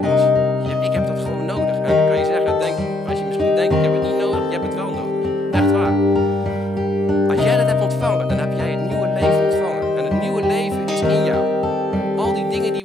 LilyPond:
\new Staff \with { instrumentName = "Steel-string acoustic guitar" } { \time 6/8 \key c \dorian \tempo 4. = 66 << { <ees' bes' ees''>8 bes'8 ees''4 bes'8 ees'8 | <ees' g' bes'>8 g'8 a'16 c''8. g'8 ees'8 | <c' g' bes'>8 g'8 a'4 g'8 c'8 | <d' g' bes'>8 g'8 bes'4 g'8 d'8 |
<ees' bes' ees''>8 bes'8 ees''4 bes'8 ees'8 | <ees' g' bes'>8 g'8 c''4 g'8 c'16 ees'16 | <c' g' bes'>8 g'8 a'4 g'8 c'8 | } \\ { <c g>4. g4. | ees4. g4. | ees4. g4. | g,4. g4. |
c4. g4. | ees4. g4. | ees4. g4. | } >> }